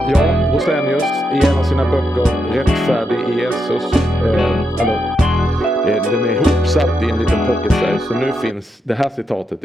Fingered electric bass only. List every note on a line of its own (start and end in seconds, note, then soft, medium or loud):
0.00 0.12 A1 medium
0.16 0.54 E1 medium
1.42 2.67 E2 medium
2.67 3.89 E1 medium
3.93 5.15 E1 medium
5.19 5.57 E1 medium
6.45 7.70 E2 medium
7.70 8.52 E1 medium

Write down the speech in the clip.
Ja, Rosenius i en av sina böcker Rättfärdig i Jesus, eh, eller det, den är ihopsatt i en liten pocket säger så nu finns det här citatet